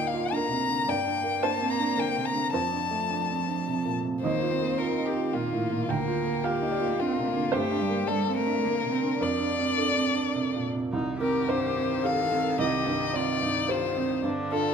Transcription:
Already playing: D2 A#3 D#4 F4 D5
0.07 F5
0.14 F4
0.32 D3 A#4 A#5
0.49 C3
0.68 D3
0.87 G2 A#3 D5 G5
1.05 D4
1.24 A#3
1.43 D4 C5 A5
1.61 C4
1.70 A#5
1.79 D4
1.97 D3 A#4 G5
2.16 C3
2.25 A#5
2.33 D3
2.53 F2 F3 C5 A5
2.72 D4
2.91 A3
3.10 D4
3.30 C4
3.47 D4
3.67 C3
3.85 A#2
4.04 C3
4.23 D#2 A#3 C5 D#5
4.43 F4
4.51 C4
4.61 A#3
4.78 F4 A#4
4.98 D#4
5.05 G4
5.17 F4
5.33 A#2 A#3 F4 F5
5.53 A2
5.71 A#2
5.89 D2 A#3 A#4 G5
6.08 F4
6.27 A#3
6.44 F4 G4 F5
6.62 D#4
6.72 D5
6.80 F4
6.99 D3 C4 F4
7.18 C3
7.26 A#3
7.36 D3
7.52 G2 A3 G4 C5
7.71 D4
7.80 G3
7.89 A#3
8.07 G3 D4 A4 D5
8.27 C4
8.36 A3 A#4
8.46 D4
8.62 D3 A#3 A#4
8.84 C3
8.91 C4
9.02 D3
9.20 F2 D4 A#4 D5
9.39 D4
9.59 C4
9.77 D4 A4
9.96 C4
10.15 D4
10.35 C3
10.55 A#2
10.73 C3
10.92 C2 D#3 D#4
11.20 C4 G4 A#4
11.48 G2 C5
11.77 C4
12.03 G4 A4 F5
12.31 C4
12.59 C2 G4 D#5
12.86 G2
13.13 C4 F4 D5
13.41 G2 D#4
13.68 F4 G4 C5
13.96 C4 D#4
14.23 G2 D3 D4
14.52 D4 F4 A4

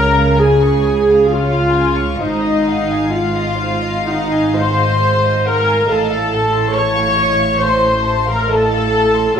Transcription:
Already playing: C#2 C#3 A#4 C#5 A#5
0.17 F5
0.39 G#4 G#5
0.63 C#6
0.86 G#5
1.09 F5
1.28 F4 C#5 F5
1.51 F5
1.74 G#5
1.95 C#6
2.20 G#1 G#2 D#4 C5 D#5 F5
2.44 D#5
2.68 F#5
2.89 G#5
3.11 F4 F5 F#5
3.35 D#5
3.58 C5
3.81 D#5
4.07 D#4 D#5 F#5
4.31 G#5
4.55 C5 F#5 C6
4.79 D#5
5.01 C5
5.22 D#5
5.44 A#4 F#5 A#5
5.66 G#5
5.87 A1 A2 A4 D#5 F5
5.91 A5
6.10 F5
6.31 A5
6.53 C6
6.74 C#5 A5 C#6
6.97 F5
7.18 D#5
7.39 F5
7.63 C5 A5 C6
7.85 C6
8.06 A5
8.27 A#4 F5 A#5
8.49 A4 D#5 A5
8.72 F5
8.94 A5
9.16 C6
9.36 C#5 A#5

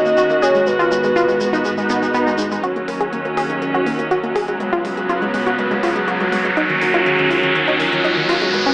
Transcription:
Already playing: D#2 D#3 C#4 F#4 D#5
0.06 A#3, shaker
0.17 F#4, shaker
0.30 A#3, shaker
0.42 G#4 C#5, shaker
0.55 G#3, shaker
0.67 G#2 G#3 B3 B4, shaker
0.79 F4, shaker
0.91 G#3, shaker
1.04 G#3, shaker
1.16 F4, shaker
1.28 G#3, shaker
1.41 G#3, shaker
1.53 D#4, shaker
1.65 G#3, swell, shaker
1.78 G#3, shaker
1.90 B3, shaker
2.02 G#3, shaker
2.14 B3, shaker
2.27 G#3, shaker
2.38 G#3, shaker
2.51 G#3, shaker
2.63 D#2 D#3 F#3 C#4 F#4 C#5, closed hi-hat, riser
2.76 A#3, closed hi-hat
2.88 A#3, open hi-hat
3.01 G#4, closed hi-hat
3.13 A#3 A#4, closed hi-hat
3.25 A#3, closed hi-hat
3.37 G#4, open hi-hat
3.50 A#3, closed hi-hat
3.62 A#3 G#4, closed hi-hat
3.74 F#4, closed hi-hat
3.86 A#3 F#4, open hi-hat
3.99 A#3, closed hi-hat
4.11 F#4, closed hi-hat
4.24 A#3, closed hi-hat
4.36 G#4 A#4, open hi-hat
4.48 G#3, closed hi-hat
4.60 C#2 C#3 G#3 B3 C#5, closed hi-hat
4.73 F4, closed hi-hat
4.85 G#3, open hi-hat
4.97 G#3, closed hi-hat
5.09 F4 B4, closed hi-hat
5.22 G#3, closed hi-hat
5.34 G#3, open hi-hat
5.47 F#4, closed hi-hat
5.59 G#3 A#4, closed hi-hat
5.71 G#3, closed hi-hat
5.83 F4 G#4, open hi-hat
5.96 G#3, closed hi-hat
6.08 F#4, closed hi-hat
6.20 G#3, closed hi-hat
6.32 G#3 B4, open hi-hat
6.45 G#3, closed hi-hat
6.57 D#2 D#3 C#4 D#4 A#4, closed hi-hat
6.69 D#3, closed hi-hat
6.82 D#3, open hi-hat
6.94 F4, closed hi-hat
7.06 D#3 G#4, closed hi-hat
7.19 D#3, closed hi-hat
7.31 F4, open hi-hat
7.43 D#3, closed hi-hat
7.55 D#3 F#4, closed hi-hat
7.68 D#4, closed hi-hat
7.80 D#3 F4, open hi-hat
7.92 D#3, closed hi-hat
8.04 D#4, closed hi-hat
8.17 D#3, closed hi-hat
8.29 F4 F#4, open hi-hat
8.42 G#3, closed hi-hat
8.54 G#2 G#3 B3 B4, closed hi-hat
8.66 C#4, closed hi-hat

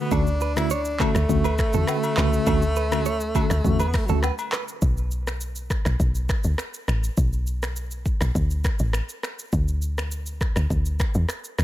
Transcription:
Already playing: B3
0.11 D2 D3 A3 C#4 D4 F#4 A4, kick, high agogo, shaker
0.27 shaker
0.41 B4, shaker
0.56 D3 A3 C#4 E4 F#4, finger snap, cross-stick, high agogo, shaker
0.70 D4 C#5, shaker
0.85 shaker
1.00 D3 A3 C#4 F#4 A4, finger snap, kick, cross-stick, clap, high agogo, shaker
1.15 D2, finger snap, cross-stick, shaker
1.29 D2 D3 A3 C#4 F#4, kick, shaker
1.44 B4, high agogo, shaker
1.58 finger snap, kick, cross-stick, shaker
1.73 E2 D3 A3 C#4 F#4 A4, shaker
1.87 B4, finger snap, cross-stick, low woodblock, shaker
2.03 high agogo, shaker
2.17 C#2 D3 A3 C#4 F#4 B4, finger snap, cross-stick, clap, shaker
2.33 shaker
2.47 D2 D3 A3 C#4 F#4 A4, kick, high agogo, shaker
2.62 shaker
2.76 B4, shaker
2.91 D3 A3 C#4 F#4, finger snap, cross-stick, high agogo, shaker
3.06 C#5, shaker
3.20 shaker
3.35 D3 A3 C#4 F#4 A4, kick, high agogo, shaker
3.50 D2, finger snap, cross-stick, shaker
3.64 E2 D3 A3 C#4 F#4, kick, shaker
3.79 B4, high agogo, shaker
3.88 B3
3.94 A3, finger snap, kick, cross-stick, open hi-hat, shaker
4.06 D2 D3 F#3 A3 C#4 F#4 A4, shaker
4.15 A3
4.23 B4, finger snap, cross-stick, low woodblock, shaker
4.38 high agogo, shaker
4.53 B4, finger snap, cross-stick, clap, shaker
4.68 shaker
4.82 B1, kick, shaker
4.97 shaker
5.11 shaker
5.27 finger snap, cross-stick, shaker
5.41 shaker
5.56 shaker
5.70 finger snap, kick, cross-stick, shaker
5.85 B1, finger snap, cross-stick, shaker
6.00 B1, kick, shaker
6.15 shaker
6.29 finger snap, kick, cross-stick, shaker
6.44 D2, shaker
6.58 finger snap, cross-stick, shaker
6.74 shaker
6.88 A1, finger snap, cross-stick, shaker
7.04 shaker
7.17 B1, kick, shaker
7.33 shaker
7.47 shaker
7.63 finger snap, cross-stick, shaker
7.76 shaker
7.91 shaker
8.06 kick, shaker
8.21 B1, finger snap, cross-stick, shaker
8.35 D2, kick, shaker
8.50 shaker
8.64 finger snap, kick, cross-stick, shaker
8.79 A1, shaker
8.93 finger snap, cross-stick, shaker
9.09 shaker
9.23 finger snap, cross-stick, shaker
9.39 shaker
9.53 D2, kick, shaker
9.68 shaker
9.82 shaker
9.98 finger snap, cross-stick, shaker
10.12 shaker
10.26 shaker
10.41 finger snap, kick, cross-stick, shaker
10.56 D2, finger snap, cross-stick, shaker
10.70 D2, kick, shaker
10.86 shaker
11.00 finger snap, kick, cross-stick, shaker
11.14 E2, shaker
11.29 finger snap, cross-stick, shaker
11.44 shaker
11.59 C#2, finger snap, cross-stick, shaker

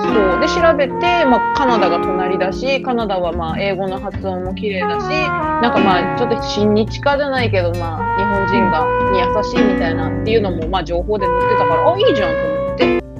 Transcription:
Already playing: G#4
0.04 F3
0.08 B3 D#4 F4
0.14 G#4
0.90 A#4
1.68 F3
1.73 G#3 G#4
1.79 D4
3.32 D#2
3.89 muted upright bass stroke
4.14 F#2
4.81 G#4
4.95 D#2
5.01 F#4
5.23 F4
5.39 D#4
5.64 C#4
5.76 B1 D#3 A#3 C#4 F#4
6.57 A#1
7.13 muted upright bass stroke
7.38 G#1
7.99 A#4
8.18 A#1
8.78 B4
9.00 G1
9.56 F#3 B3 C#4
9.81 G#1
10.62 A1
11.21 B4
11.43 A#1
12.02 C#5
12.24 B1
12.81 B3 F4 A4

